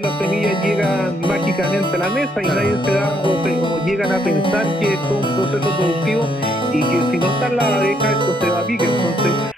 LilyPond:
<<
  \new Staff \with { instrumentName = "Harpsichord" } { \time 4/4 \key d \major \tempo 4 = 76 r1 | r1 | a'8 e'8 fis'8 gis'8 a'16 b'16 cis''8 b'8 a'8 | }
  \new Staff \with { instrumentName = "Harpsichord" } { \clef bass \time 4/4 \key d \major << { d'8 a8 b8 cis'8 d'16 e'16 fis'8 e'8 d'8 | cis'16 b16 a8 b8 cis'8 d'8 e'8 fis'4 | a16 b16 cis'16 b16 a8 b16 cis'16 a4 gis16 fis16 gis16 a16 | } \\ { d16 e16 fis16 e16 d8 e16 fis16 d4 cis16 b,16 cis16 d16 | e4 fis16 g16 fis16 e16 d16 cis16 b,16 cis16 d16 e16 d16 cis16 | a,8 b,8 cis8 d8 cis8 a,8 b,8 cis8 | } >> }
>>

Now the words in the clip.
las semillas llegan mágicamente a la mesa y Claro. nadie se da o, o llegan a pensar que es todo un proceso productivo y que si no están las abejas esto se va a pique. Entonces